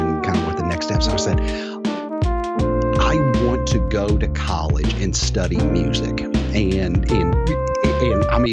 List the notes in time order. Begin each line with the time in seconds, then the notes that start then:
Already playing: A#3 D#4 G4 D5
0.21 F#4
0.34 G4, snare, closed hi-hat
0.60 F4
0.72 D#4, closed hi-hat
0.95 kick
1.05 A3 D5
1.09 D#4 G4, closed hi-hat
1.33 kick
1.48 closed hi-hat
1.85 D4, snare, closed hi-hat
2.09 D#4
2.22 F4, kick, closed hi-hat
2.44 closed hi-hat
2.55 A3 C4
2.59 A#1 D4 F4 C5, kick, closed hi-hat
2.95 kick, closed hi-hat
3.20 muted fingered electric bass stroke
3.34 C2, snare, closed hi-hat
3.71 kick, closed hi-hat
4.08 D2, kick, closed hi-hat
4.47 closed hi-hat
4.70 kick
4.84 A#1, snare, closed hi-hat
5.22 B1, closed hi-hat
5.44 closed hi-hat
5.55 A3 C4
5.59 A#1 D4 D#4, kick, closed hi-hat
5.70 F4
5.95 closed hi-hat
6.20 muted fingered electric bass stroke
6.34 C2, snare, closed hi-hat
6.71 closed hi-hat
6.95 kick
7.09 C2 A4, closed hi-hat
7.33 A#4, kick
7.47 C5, closed hi-hat
7.71 muted fingered electric bass stroke
7.84 D2, snare, closed hi-hat
8.11 D5
8.22 B1, kick, closed hi-hat